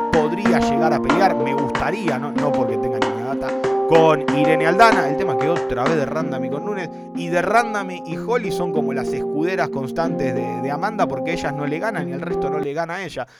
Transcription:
0.00 0.14 A#4 medium
0.13 0.44 A#3 medium
0.13 cajon slap medium
0.45 1.43 A#3 medium
0.45 cajon bass medium
0.62 cajon slap soft
0.77 1.09 F4 medium
0.94 cajon slap soft
1.09 1.41 D4 medium
1.09 cajon bass medium
1.09 cajon slap medium
1.26 cajon slap soft
1.40 2.04 A#4 medium
1.40 cajon slap soft
1.58 cajon slap soft
1.75 cajon bass medium
2.04 2.37 A#3 medium
2.04 cajon slap soft
2.36 2.68 C4 medium
2.36 cajon bass soft
2.54 cajon slap soft
2.68 3.32 G4 medium
2.86 cajon slap soft
3.02 cajon bass medium
3.02 cajon slap medium
3.18 cajon slap soft
3.32 3.64 C4 medium
3.32 cajon slap soft
3.49 cajon slap soft
3.64 3.96 G4 medium
3.64 cajon bass medium
3.95 4.27 C4 medium
3.95 cajon slap medium
4.28 4.90 C4 medium
4.28 cajon bass medium
4.44 cajon slap soft
4.60 4.92 G4 medium
4.92 5.24 C4 medium
4.92 cajon bass medium
4.92 cajon slap medium
5.08 cajon slap soft
5.22 5.87 G4 medium
5.41 cajon slap soft
5.56 cajon bass soft
5.71 cajon slap soft
5.86 6.20 A#3 medium
5.86 cajon slap medium
6.20 7.19 F3 medium
6.20 6.52 C4 medium
6.52 7.16 G#4 medium
7.15 7.48 C4 medium
7.48 7.81 G#4 medium
7.80 8.45 C4 soft
8.12 9.11 F3 medium
8.44 8.77 G4 medium
8.76 9.09 A#3 medium
9.07 9.73 G4 medium
9.73 10.05 A#3 medium
10.04 11.05 F3 medium
10.04 10.37 C4 medium
10.36 11.01 G#4 medium
11.00 11.33 C4 medium
11.33 11.66 G#4 medium
11.65 12.30 C4 soft
11.98 12.63 F3 medium
12.30 12.63 G4 medium

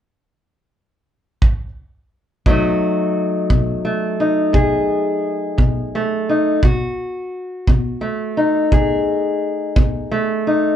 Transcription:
1.42 kick medium
2.46 3.09 B2 medium
2.46 6.60 F#3 medium
2.46 3.84 A3 medium
2.46 4.20 D#4 medium
2.46 4.54 F#4 medium
2.46 kick medium
3.50 4.13 B2 medium
3.50 kick medium
3.85 5.93 A3 soft
4.20 6.28 D#4 medium
4.53 5.16 B2 medium
4.53 6.59 G#4 medium
4.53 kick medium
5.58 6.21 B2 medium
5.58 kick medium
5.95 6.60 A3 medium
6.29 6.59 D#4 soft
6.63 7.26 B2 medium
6.63 8.72 F#4 medium
6.63 kick medium
7.67 8.30 B2 medium
7.67 kick medium
8.01 10.10 A3 soft
8.37 10.46 D#4 medium
8.72 9.35 B2 medium
8.72 10.75 G#4 medium
8.72 kick medium
9.76 10.39 B2 medium
9.76 kick medium
10.11 10.75 A3 medium
10.47 10.75 D#4 medium

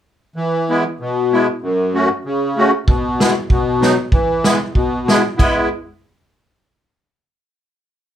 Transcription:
0.36 0.84 E3 medium
0.69 0.83 G#3 soft
0.69 0.84 B3 soft
0.69 0.84 E4 medium
1.00 1.48 B2 medium
1.32 1.46 G#3 medium
1.32 1.47 B3 soft
1.32 1.47 E4 medium
1.62 2.10 F#2 medium
1.94 2.09 A3 medium
1.94 2.09 C#4 medium
1.94 2.09 F#4 medium
2.25 2.72 C#3 medium
2.57 2.71 A3 medium
2.57 2.71 C#4 medium
2.57 2.72 F#4 medium
2.86 3.34 B2 medium
2.86 kick medium
3.20 3.34 G#3 medium
3.20 3.34 B3 soft
3.20 3.34 E4 medium
3.20 snare medium
3.50 3.97 B2 medium
3.50 kick medium
3.81 3.95 F#3 medium
3.81 3.95 B3 medium
3.81 3.96 D#4 medium
3.81 snare soft
4.12 4.59 E3 medium
4.12 kick medium
4.44 4.58 G#3 medium
4.44 4.58 B3 soft
4.44 4.58 E4 medium
4.44 snare medium
4.75 5.23 B2 medium
4.75 kick soft
5.07 5.22 G#3 medium
5.07 5.22 B3 medium
5.07 5.22 E4 medium
5.07 snare medium
5.37 5.69 G#3 medium
5.37 5.69 B3 soft
5.37 5.69 E4 medium
5.37 kick medium
5.37 crash soft

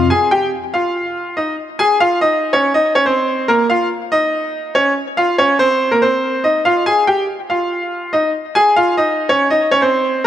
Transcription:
0.00 0.12 F2 loud
0.00 0.12 C3 medium
0.00 0.12 C4 medium
0.10 0.28 G#4 medium
0.10 0.27 G#5 medium
0.31 0.49 G4 medium
0.31 0.48 G5 medium
0.74 1.34 F4 medium
0.74 1.33 F5 medium
1.37 1.54 D#4 medium
1.37 1.54 D#5 medium
1.79 1.97 G#4 medium
1.79 1.96 G#5 medium
2.00 2.18 F4 medium
2.00 2.17 F5 medium
2.21 2.52 D#4 medium
2.21 2.51 D#5 medium
2.53 2.70 C#4 medium
2.53 2.70 C#5 medium
2.74 2.92 D#4 medium
2.74 2.91 D#5 medium
2.95 3.04 C#4 medium
2.95 3.04 C#5 medium
3.06 3.46 C4 medium
3.06 3.46 C5 medium
3.48 3.66 A#3 medium
3.48 3.65 A#4 medium
3.70 3.87 F4 medium
3.70 3.86 F5 medium
4.12 4.72 D#4 medium
4.12 4.71 D#5 medium
4.75 4.92 C#4 medium
4.75 4.92 C#5 medium
5.17 5.35 F4 medium
5.17 5.34 F5 medium
5.38 5.56 C#4 medium
5.38 5.55 C#5 medium
5.59 5.90 C4 medium
5.59 5.89 C5 medium
5.91 6.00 A#3 medium
5.91 6.00 A#4 medium
6.02 6.42 C4 medium
6.02 6.42 C5 medium
6.44 6.61 D#4 medium
6.44 6.61 D#5 medium
6.65 6.83 F4 medium
6.65 6.82 F5 medium
6.86 7.04 G#4 medium
6.86 7.03 G#5 medium
7.07 7.25 G4 medium
7.07 7.24 G5 medium
7.50 8.10 F4 medium
7.50 8.09 F5 medium
8.13 8.30 D#4 medium
8.13 8.30 D#5 medium
8.55 8.73 G#4 medium
8.55 8.72 G#5 medium
8.76 8.94 F4 medium
8.76 8.93 F5 medium
8.97 9.28 D#4 medium
8.97 9.27 D#5 medium
9.29 9.47 C#4 medium
9.29 9.46 C#5 medium
9.50 9.68 D#4 medium
9.50 9.67 D#5 medium
9.71 9.80 C#4 medium
9.71 9.80 C#5 medium
9.82 10.22 C4 medium
9.82 10.22 C5 medium

